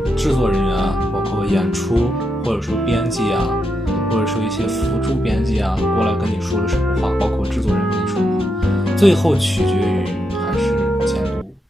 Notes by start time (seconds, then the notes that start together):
0.05 E1 E3 A#3 D4 G4, kick, snare
0.09 A4
0.29 G4, cross-stick, snare
0.53 snare
0.77 G3 C#4 F4, kick, snare
1.00 A1 A2, kick, snare
1.25 cross-stick, snare
1.47 F2 G3 C#4 F4, snare
1.72 kick, snare
1.96 D2 D3 F3 C4 D4 E4, kick, cross-stick, snare
2.20 A4, snare
2.44 cross-stick, snare
2.67 F3 C4 E4, kick, snare
2.91 A1 A2, kick, snare
3.15 G4, snare
3.39 A1 F3 C4 E4, cross-stick, snare
3.61 F4, kick, snare
3.85 G1 G2 F3 A#3 D4, kick, snare
4.10 cross-stick, snare
4.34 snare
4.56 G3 A#3 E4, kick, snare
4.81 C2 C3, kick, snare
5.06 cross-stick, snare
5.29 C2 G3 A#3 E4, snare
5.53 kick, snare
5.77 F2 F3 C4 E4 G4 A4, kick, cross-stick, snare
6.01 C5, snare
6.24 C4 E4 A4, cross-stick, snare
6.49 F4, kick, snare
6.72 C2 C3 C5, kick, snare
6.96 C4 E4 A4, snare
7.20 cross-stick, snare
7.44 kick, snare
7.67 G#2 F#3 B3 D#4 G#4, kick, snare
7.91 cross-stick, snare
8.15 F#3 B3 D#4 F#4, snare
8.39 F4, kick, snare
8.62 G2 F3 B3 C#4, kick, snare
8.86 F3 B3 C#4 C#5, cross-stick, snare
9.03 E5
9.09 snare
9.34 kick, snare
9.57 F#2 F3 A#3 C#4 F#4, kick, cross-stick, snare
9.81 F3 A#3 C#4 G#4, snare
9.98 C5
10.05 F3 A#3 C#4, cross-stick, snare
10.29 G#4, kick, snare
10.53 C#2 C#3 F3 A#3 C#4 A#4, kick, snare
10.77 snare
11.00 F3 A#3 C#4 C5, cross-stick, snare
11.16 D#5
11.24 A4, kick, snare